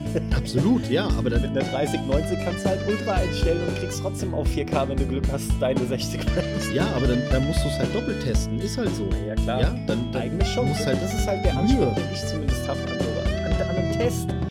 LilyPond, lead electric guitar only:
\new Staff \with { instrumentName = "Lead electric guitar" } { \time 4/4 \key d \major \tempo 4 = 116 r2. fis''8 g''8 | e''8. d''8. cis''8 b'4. r8 | r1 | \tuplet 3/2 { d''4 cis''8~ cis''8 d''4 } e''4 b'8. r16 |
r1 | \tuplet 3/2 { fis''4 e''8~ e''8 fis''4 } g''4 d''8. r16 | d''8. d''8. e''4. r4 | }